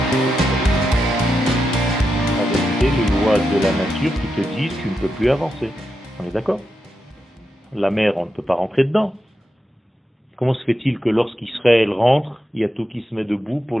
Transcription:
Already playing: overdriven electric guitar C3 G3 C4 D#4, clean electric guitar G3, distorted electric guitar G3 C4
0.12 picked electric bass C3, distorted electric guitar G3 C4, ride
0.38 picked electric bass C2, overdriven electric guitar C3 G3 C4 D#4, snare, ride
0.65 picked electric bass G1, overdriven electric guitar C3 G3 C4 D#4, kick, ride
0.80 snare
0.91 picked electric bass A#1, overdriven electric guitar A#2 D3 F3 A#3 D4, kick, crash
1.19 picked electric bass A#1, distorted electric guitar F3 A#3, soft synth lead C4, ride
1.46 picked electric bass A#1, overdriven electric guitar A#2 D3 F3 A#3 D4, snare, ride
1.73 picked electric bass A#1, overdriven electric guitar A#2 D3 F3 A#3 D4, soft synth lead A#3, ride
1.89 snare
2.00 picked electric bass G#1, overdriven electric guitar A#2 D3 F3 A#3 D4, kick, ride
2.27 distorted electric guitar F3 A#3, soft synth lead D4, ride
2.54 picked electric bass F2, overdriven electric guitar A#2 D3 F3 A#3 D4, snare, ride
2.80 picked electric bass A#1, overdriven electric guitar A#2 D3 F3 A#3 D4, soft synth lead D4, kick, ride
3.07 picked electric bass D#2, overdriven electric guitar D#3 F3 A#3 D#4, soft synth lead C4, kick, ride
3.34 picked electric bass D#2, distorted electric guitar A#3 D#4, ride
3.61 picked electric bass D#2, overdriven electric guitar D#3, soft synth lead A#3, clean electric guitar D#4, snare, ride
3.65 overdriven electric guitar D#3 F3 A#3 D#4
3.88 picked electric bass D#2, overdriven electric guitar D#3 F3 D#4, soft synth lead D4, ride
3.92 overdriven electric guitar A#3 D#4
4.05 snare
4.16 picked electric bass D#2, overdriven electric guitar D#3 F3 A#3 D#4, soft synth lead D#4, kick, ride
4.42 picked electric bass D#3, clean electric guitar F3, distorted electric guitar A#3 D#4, ride
4.70 picked electric bass D#2, overdriven electric guitar D#3 F3 A#3 D#4, soft synth lead F4, snare, ride
4.95 picked electric bass B1, overdriven electric guitar D#3 F3 A#3 D#4, kick, ride
4.99 overdriven electric guitar D#4
5.11 snare
5.24 picked electric bass C2, overdriven electric guitar C3 G3 C4 D#4, kick, ride
5.50 picked electric bass C2, distorted electric guitar G3 C4, soft synth lead D4, ride
5.77 picked electric bass C2, overdriven electric guitar C3 G3 C4 D#4, snare, ride
6.04 picked electric bass C2, overdriven electric guitar C3 G3 C4 D#4, soft synth lead C4, ride
6.20 snare
6.30 picked electric bass A#1, overdriven electric guitar C3 G3 C4 D#4, kick, ride
6.57 distorted electric guitar G3 C4, soft synth lead D#4, ride
6.83 picked electric bass G2, overdriven electric guitar C3 G3 C4 D#4, soft synth lead D4, snare, ride
7.10 picked electric bass C2, overdriven electric guitar C3 G3 C4 D#4, soft synth lead C4, kick, ride
7.24 snare
7.37 picked electric bass C2, overdriven electric guitar C3 G3 C4 D#4, kick, ride
7.64 picked electric bass C2, distorted electric guitar G3 C4, ride
7.90 picked electric bass C2, overdriven electric guitar C3 G3 C4 D#4, snare, ride
8.17 picked electric bass C2, overdriven electric guitar C3 D#4, ride
8.21 overdriven electric guitar G3 C4 D#4
8.44 picked electric bass C2, overdriven electric guitar C3 G3 C4 D#4, kick, snare
8.71 picked electric bass C3, distorted electric guitar G3 C4, snare
8.97 picked electric bass C2, overdriven electric guitar C3 G3 C4 D#4, snare
9.13 snare
9.25 picked electric bass G1, overdriven electric guitar C3 G3 C4 D#4, snare
9.39 snare

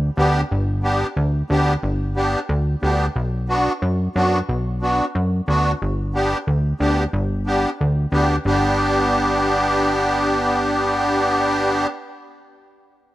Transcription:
Already playing: analog synth bass D2
0.17 analog synth bass D2, accordion B3 D4 G4
0.51 analog synth bass G1
0.83 accordion B3 D4 G4
1.17 analog synth bass D2
1.50 analog synth bass D2, accordion B3 D4 G4
1.83 analog synth bass G1
2.16 accordion B3 D4 G4
2.49 analog synth bass D2
2.82 analog synth bass D2, accordion B3 D4 G4
3.16 analog synth bass B1
3.49 accordion B3 D4 F#4
3.82 analog synth bass F#2
4.15 analog synth bass F#2, accordion B3 D4 F#4
4.49 analog synth bass B1
4.81 accordion B3 D4 F#4
5.15 analog synth bass F#2
5.48 analog synth bass D2, accordion B3 D4 F#4
5.82 analog synth bass G1
6.14 accordion B3 D4 G4
6.47 analog synth bass D2
6.80 analog synth bass D2, accordion B3 D4 G4
7.13 analog synth bass G1
7.47 accordion B3 D4 G4
7.81 analog synth bass D2
8.12 analog synth bass D2, accordion B3 D4 G4
8.45 analog synth bass G1, accordion B3 D4 G4

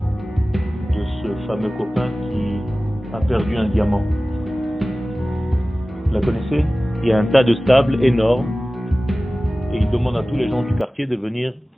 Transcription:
Already playing: fingered electric bass G#1, clean electric guitar G#2 F#3 B3 D#4
0.01 closed hi-hat
0.18 clean electric guitar F#3, closed hi-hat
0.36 fingered electric bass G#1, kick, closed hi-hat
0.53 fingered electric bass D#2, clean electric guitar B3, snare, closed hi-hat, tambourine
0.89 fingered electric bass B1, clean electric guitar D#4, kick, closed hi-hat, tambourine
1.08 closed hi-hat
1.25 clean electric guitar B3, closed hi-hat, tambourine
1.44 closed hi-hat
1.60 clean electric guitar D#4, snare, closed hi-hat, tambourine
1.79 closed hi-hat
1.96 fingered electric bass B1, clean electric guitar B3, snare, closed hi-hat, tambourine
2.31 fingered electric bass F#1, clean electric guitar F#3, closed hi-hat, tambourine
2.50 closed hi-hat
2.68 fingered electric bass G#1, clean electric guitar G#2, closed hi-hat, tambourine
2.86 closed hi-hat
3.03 clean electric guitar F#3, closed hi-hat, tambourine
3.21 fingered electric bass G#1, kick, closed hi-hat
3.38 fingered electric bass D#2, clean electric guitar B3, snare, closed hi-hat, tambourine
3.74 fingered electric bass G#1, clean electric guitar D#4, kick, closed hi-hat, tambourine
3.92 closed hi-hat
4.10 clean electric guitar B3, kick, closed hi-hat, tambourine
4.28 closed hi-hat
4.46 clean electric guitar D#4, snare, closed hi-hat, tambourine
4.64 closed hi-hat
4.80 fingered electric bass B1, clean electric guitar B3, snare, closed hi-hat, tambourine
5.15 fingered electric bass E1, clean electric guitar F#3, closed hi-hat, tambourine
5.35 closed hi-hat
5.51 fingered electric bass F#1, clean electric guitar F#2, kick, closed hi-hat, tambourine
5.71 closed hi-hat
5.88 clean electric guitar E3, closed hi-hat
6.05 fingered electric bass F#1, kick, closed hi-hat
6.22 fingered electric bass C#2, clean electric guitar A#3, snare, closed hi-hat, tambourine
6.58 fingered electric bass A#1, clean electric guitar C#4, kick, closed hi-hat, tambourine
6.76 closed hi-hat
6.93 clean electric guitar A#3, closed hi-hat
7.13 closed hi-hat
7.28 clean electric guitar C#4, snare, closed hi-hat, tambourine
7.49 closed hi-hat
7.65 fingered electric bass A#1, clean electric guitar A#3, snare, closed hi-hat, tambourine
8.01 fingered electric bass A#1, clean electric guitar E3, closed hi-hat, tambourine
8.20 closed hi-hat
8.37 fingered electric bass B1, clean electric guitar B2, closed hi-hat, tambourine
8.74 clean electric guitar F#3, closed hi-hat
8.91 fingered electric bass B1, kick, closed hi-hat
9.08 fingered electric bass F#1, clean electric guitar G#3, snare, closed hi-hat, tambourine
9.44 fingered electric bass F#1, clean electric guitar D#4, kick, closed hi-hat, tambourine
9.62 closed hi-hat
9.80 fingered electric bass G#1, clean electric guitar G#2, kick, snare, closed hi-hat
9.97 fingered electric bass A#1, closed hi-hat
10.15 clean electric guitar D#4, closed hi-hat, high tom, tambourine
10.33 fingered electric bass B1, closed hi-hat
10.50 clean electric guitar B3, closed hi-hat, mid tom, tambourine
10.69 fingered electric bass A#1, closed hi-hat, mid tom

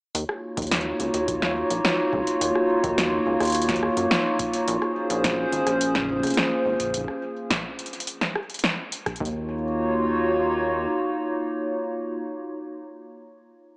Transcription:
0.15 analog synth bass D#2, ambient pad A#3 D#4 F4 F#4 C#5, closed hi-hat
0.29 cross-stick
0.57 analog synth bass D#2, kick, closed hi-hat
0.62 closed hi-hat
0.67 closed hi-hat
0.72 snare, closed hi-hat
0.81 closed hi-hat
1.00 analog synth bass C#2, closed hi-hat
1.14 analog synth bass D#2, closed hi-hat
1.28 kick, closed hi-hat
1.42 snare
1.70 analog synth bass A#1, closed hi-hat
1.85 cross-stick, snare
2.13 analog synth bass C#2, kick
2.27 closed hi-hat
2.41 analog synth bass D#2, closed hi-hat
2.55 cross-stick
2.84 analog synth bass D#2, kick, closed hi-hat
2.98 snare, closed hi-hat
3.26 analog synth bass C#2
3.40 analog synth bass D#2, cross-stick, closed hi-hat
3.43 closed hi-hat
3.45 closed hi-hat
3.47 closed hi-hat
3.50 closed hi-hat
3.52 closed hi-hat
3.55 closed hi-hat
3.62 closed hi-hat
3.69 kick, snare, closed hi-hat
3.76 closed hi-hat
3.83 cross-stick
3.97 analog synth bass F#2, closed hi-hat
4.11 snare
4.39 kick, closed hi-hat
4.53 closed hi-hat
4.67 analog synth bass A#1, ambient pad C#4 G#4 C5, closed hi-hat
4.82 cross-stick
5.10 analog synth bass A#1, closed hi-hat
5.24 kick, snare, closed hi-hat
5.53 analog synth bass G#1, closed hi-hat
5.67 analog synth bass A#1, cross-stick, closed hi-hat
5.81 closed hi-hat
5.95 kick, snare
5.98 kick
6.02 kick
6.06 kick
6.09 kick
6.13 kick
6.16 kick
6.20 analog synth bass F1, kick, cross-stick, closed hi-hat
6.27 closed hi-hat
6.30 closed hi-hat
6.34 snare, closed hi-hat
6.66 analog synth bass G#1
6.80 kick, closed hi-hat
6.83 kick
6.87 kick
6.90 kick
6.94 kick, closed hi-hat
6.97 kick
7.01 kick
7.05 kick, cross-stick
7.51 kick, snare, closed hi-hat
7.79 closed hi-hat
7.86 closed hi-hat
7.93 closed hi-hat
8.00 closed hi-hat
8.07 closed hi-hat
8.21 snare
8.36 cross-stick
8.50 closed hi-hat
8.54 closed hi-hat
8.59 closed hi-hat
8.64 snare
8.92 closed hi-hat
9.06 kick, cross-stick, closed hi-hat
9.16 closed hi-hat
9.20 analog synth bass D#2, ambient pad A#3 D#4 F4 F#4 C#5, kick
9.25 closed hi-hat

